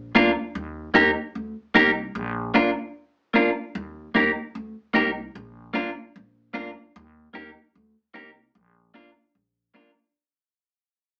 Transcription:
0.00 0.10 A#1 medium
0.15 0.33 D2 loud
0.15 0.30 A#3 medium
0.15 0.30 D4 medium
0.15 0.30 F4 medium
0.15 0.31 A#4 medium
0.55 0.90 D#2 loud
0.94 1.14 D#2 medium
0.94 1.10 A#3 medium
0.94 1.10 D#4 medium
0.94 1.10 G4 medium
0.94 1.10 A#4 medium
1.35 1.53 D2 medium
1.75 2.11 C2 medium
1.75 1.90 A#3 medium
1.75 1.90 D#4 medium
1.75 1.90 G4 medium
1.75 1.91 A#4 medium
2.15 2.50 A#1 loud
2.54 2.74 D2 medium
2.54 2.70 A#3 medium
2.54 2.70 D4 medium
2.54 2.70 F4 medium
2.54 2.70 A#4 medium
3.34 3.49 A#3 medium
3.34 3.50 D4 medium
3.34 3.50 F4 medium
3.34 3.50 A#4 loud
3.75 4.10 D#2 loud
4.15 4.33 D#2 medium
4.15 4.30 A#3 medium
4.15 4.30 D#4 medium
4.15 4.31 G4 medium
4.15 4.31 A#4 medium
4.55 4.73 D2 medium
4.94 5.30 C2 medium
4.94 5.09 A#3 medium
4.94 5.10 D#4 medium
4.94 5.10 G4 medium
4.94 5.10 A#4 medium
5.35 5.70 A#1 medium
5.74 5.94 D2 medium
5.74 5.89 A#3 medium
5.74 5.90 D4 medium
5.74 5.90 F4 medium
5.74 5.90 A#4 medium
6.16 6.51 A#1 medium
6.54 6.74 D2 medium
6.54 6.69 A#3 medium
6.54 6.70 D4 medium
6.54 6.70 F4 medium
6.54 6.70 A#4 medium
6.96 7.31 D#2 loud
7.34 7.54 D#2 medium
7.34 7.49 A#3 medium
7.34 7.50 D#4 medium
7.34 7.50 G4 medium
7.34 7.50 A#4 medium
7.75 7.93 D2 medium
8.14 8.50 C2 medium
8.14 8.29 A#3 medium
8.14 8.30 D#4 medium
8.14 8.30 G4 medium
8.14 8.30 A#4 medium
8.55 8.90 A#1 loud
8.94 9.13 D2 medium
8.94 9.10 A#3 medium
8.94 9.10 D4 medium
8.94 9.10 F4 medium
8.94 9.10 A#4 medium
9.35 9.70 A#1 medium
9.74 9.90 A#3 medium
9.74 9.90 D4 medium
9.74 9.90 F4 medium
9.74 9.91 A#4 medium

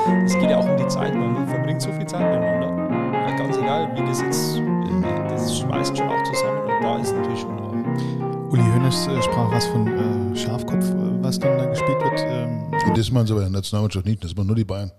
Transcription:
0.05 1.46 F#3 medium
0.05 0.40 A#3 medium
0.05 1.14 F4 medium
0.05 0.30 A#4 medium
0.30 0.42 C5 medium
0.41 1.11 A#3 medium
0.41 0.65 D#5 loud
0.66 0.78 C#5 medium
0.77 1.46 C#3 medium
0.77 1.01 C5 medium
1.01 1.13 G#4 medium
1.12 1.35 A#3 medium
1.12 1.37 F4 medium
1.36 1.47 C#4 medium
1.47 1.83 C3 medium
1.47 1.82 D#3 medium
1.47 2.18 D#4 medium
1.83 2.05 D#3 medium
2.06 2.18 D#3 medium
2.18 2.89 F2 medium
2.18 2.52 C4 medium
2.18 2.77 D#4 medium
2.18 2.89 A4 medium
2.18 2.41 D#5 medium
2.42 2.92 D#5 medium
2.54 2.88 C4 medium
2.78 2.90 D#4 medium
2.89 3.25 A#2 medium
2.89 3.23 C#3 medium
2.89 4.31 G#3 medium
2.89 3.48 C4 medium
2.89 3.13 F4 medium
3.13 3.28 G#4 loud
3.25 3.60 C#3 medium
3.25 3.49 A#4 loud
3.49 3.61 G4 loud
3.60 4.29 A#2 medium
3.60 3.84 G#4 loud
3.85 3.96 C4 medium
3.96 4.17 C3 medium
3.96 4.19 F4 medium
4.18 4.30 C#3 medium
4.18 4.66 F#4 loud
4.31 4.66 D#3 medium
4.31 4.53 A#3 medium
4.54 5.00 A#3 medium
4.67 4.89 F3 medium
4.90 5.02 F#3 medium
5.01 5.71 G#2 medium
5.01 5.73 D#3 medium
5.01 5.72 C4 medium
5.01 5.72 D#4 medium
5.01 5.25 F4 medium
5.25 5.71 F#4 medium
5.37 5.60 A#2 medium
5.60 5.72 C3 medium
5.73 6.79 C#3 medium
5.73 6.42 G#3 medium
5.73 7.14 C4 soft
5.73 5.88 F4 medium
5.98 6.09 G#4 medium
6.10 6.32 A#4 medium
6.33 6.68 C5 loud
6.43 7.13 G#3 medium
6.69 6.80 A#4 loud
6.79 7.02 A#2 medium
6.79 6.95 G#4 medium
7.02 7.14 G#2 medium
7.02 8.19 G4 medium
7.15 7.49 G2 medium
7.15 7.85 G3 medium
7.15 7.85 A#3 soft
7.15 7.87 F4 soft
7.50 7.73 G#2 medium
7.72 7.84 A#2 medium
7.84 8.54 C3 medium
7.84 8.55 E3 soft
7.84 8.55 A#3 medium
8.20 8.55 G4 soft
8.56 9.99 F2 medium
8.56 9.16 F4 medium
8.80 9.50 G#4 loud
8.92 9.98 D#4 soft
9.17 9.28 C5 loud
9.28 9.97 G#3 medium
9.28 9.87 A#4 medium
9.51 9.86 G#4 loud
9.86 11.41 F#4 loud
9.98 11.41 A#2 medium
10.35 11.41 G#3 soft
10.70 11.39 F#3 medium
11.41 12.84 D#3 medium
11.41 12.12 D#4 medium
11.41 12.83 F#4 medium
11.41 11.77 C#5 loud
11.78 12.00 C5 loud
12.01 12.08 A#4 loud
12.12 12.85 D#4 medium
12.12 12.71 C#5 loud
12.73 12.86 A#4 loud
12.84 12.96 F2 medium
12.84 12.96 A3 medium
12.84 12.96 D#4 medium
12.84 12.96 F4 medium
12.84 12.96 A4 loud

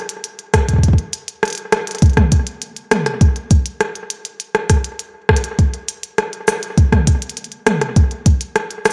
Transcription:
0.09 closed hi-hat medium
0.24 closed hi-hat medium
0.39 closed hi-hat soft
0.54 kick loud
0.54 cross-stick loud
0.54 closed hi-hat loud
0.69 kick soft
0.69 closed hi-hat medium
0.73 kick soft
0.78 kick medium
0.83 kick medium
0.83 closed hi-hat medium
0.88 kick medium
0.93 kick medium
0.98 closed hi-hat soft
1.13 closed hi-hat loud
1.28 closed hi-hat medium
1.43 cross-stick medium
1.43 closed hi-hat soft
1.45 closed hi-hat soft
1.48 closed hi-hat soft
1.50 closed hi-hat soft
1.53 closed hi-hat soft
1.55 closed hi-hat soft
1.58 closed hi-hat soft
1.72 cross-stick loud
1.72 closed hi-hat medium
1.87 closed hi-hat medium
1.91 closed hi-hat soft
1.95 closed hi-hat soft
1.98 closed hi-hat soft
2.02 kick loud
2.02 closed hi-hat medium
2.06 closed hi-hat soft
2.10 closed hi-hat soft
2.13 kick loud
2.13 cross-stick medium
2.13 closed hi-hat soft
2.17 closed hi-hat soft
2.17 mid tom medium
2.32 kick medium
2.32 closed hi-hat loud
2.47 closed hi-hat medium
2.62 closed hi-hat medium
2.76 closed hi-hat soft
2.91 cross-stick loud
2.91 closed hi-hat medium
2.91 mid tom medium
3.06 cross-stick medium
3.06 closed hi-hat medium
3.21 kick loud
3.21 closed hi-hat medium
3.36 closed hi-hat soft
3.51 kick loud
3.51 closed hi-hat medium
3.66 closed hi-hat medium
3.81 cross-stick medium
3.81 closed hi-hat medium
3.95 closed hi-hat soft
4.10 closed hi-hat medium
4.25 closed hi-hat medium
4.40 closed hi-hat medium
4.55 cross-stick medium
4.55 closed hi-hat soft
4.70 kick medium
4.70 cross-stick medium
4.70 closed hi-hat medium
4.84 closed hi-hat medium
4.99 closed hi-hat medium
5.29 kick loud
5.29 cross-stick loud
5.36 closed hi-hat medium
5.44 closed hi-hat medium
5.59 kick medium
5.59 closed hi-hat medium
5.74 closed hi-hat soft
5.88 closed hi-hat medium
6.03 closed hi-hat soft
6.18 cross-stick medium
6.18 closed hi-hat medium
6.33 closed hi-hat soft
6.48 cross-stick loud
6.48 closed hi-hat medium
6.48 cabasa medium
6.63 closed hi-hat medium
6.78 kick loud
6.78 closed hi-hat soft
6.92 kick loud
6.92 cross-stick medium
6.92 closed hi-hat soft
6.92 mid tom medium
7.07 kick medium
7.07 closed hi-hat medium
7.22 closed hi-hat soft
7.29 closed hi-hat soft
7.37 closed hi-hat medium
7.44 closed hi-hat soft
7.52 closed hi-hat soft
7.67 cross-stick loud
7.67 closed hi-hat medium
7.67 mid tom medium
7.81 cross-stick medium
7.81 closed hi-hat soft
7.96 kick loud
7.96 closed hi-hat medium
8.11 closed hi-hat soft
8.26 kick loud
8.26 closed hi-hat medium
8.41 closed hi-hat soft
8.56 cross-stick medium
8.56 closed hi-hat soft
8.71 closed hi-hat soft
8.85 cross-stick loud
8.85 closed hi-hat medium
8.85 cabasa soft

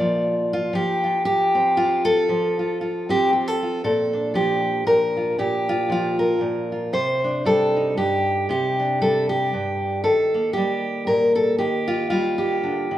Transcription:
0.00 0.71 A#2 medium
0.00 0.73 F3 medium
0.00 0.53 F4 soft
0.00 0.74 D5 loud
0.53 0.75 F4 medium
0.73 2.29 F3 medium
0.73 1.24 G4 medium
1.04 1.77 F4 soft
1.25 2.04 G4 medium
1.55 2.26 C4 medium
1.77 2.58 F4 medium
2.05 3.09 A4 loud
2.29 4.33 F3 medium
2.59 2.80 F4 soft
2.81 3.61 F4 medium
3.09 3.81 C4 medium
3.09 3.32 G4 medium
3.33 3.48 G4 medium
3.48 3.83 A4 soft
3.63 3.82 F4 soft
3.84 4.85 A#2 medium
3.84 4.35 A4 medium
4.13 6.96 D4 soft
4.34 5.88 F3 medium
4.34 4.86 G4 medium
4.86 5.36 A#2 medium
4.86 5.38 A#4 medium
5.17 5.36 F4 soft
5.38 6.39 A#2 medium
5.38 6.19 G4 medium
5.69 5.91 F4 medium
5.89 6.93 F3 medium
5.89 6.71 F4 medium
6.19 6.93 A#4 medium
6.41 6.90 A#2 medium
6.72 6.91 F4 soft
6.93 7.97 C3 medium
6.93 7.45 C5 loud
7.24 8.47 D4 soft
7.45 9.01 G3 medium
7.45 7.97 A4 medium
7.76 8.83 D#4 soft
7.97 8.49 G2 medium
7.97 8.49 G4 medium
8.49 9.52 C3 medium
8.49 9.01 G4 medium
8.80 10.02 D4 soft
9.01 10.07 G3 medium
9.01 9.29 A4 medium
9.29 10.03 G4 medium
9.54 10.05 G2 medium
10.04 11.56 D#3 medium
10.04 10.53 A4 medium
10.34 12.98 A#3 soft
10.53 11.57 G3 medium
10.53 11.06 G4 medium
11.07 11.56 A#2 medium
11.07 11.35 A#4 medium
11.35 11.58 A4 medium
11.59 12.62 D#3 medium
11.59 12.37 G4 medium
11.88 12.09 F4 medium
12.10 12.98 G3 medium
12.10 12.91 F4 medium
12.38 12.98 G4 medium
12.63 12.91 D3 medium
12.91 12.98 D#3 medium

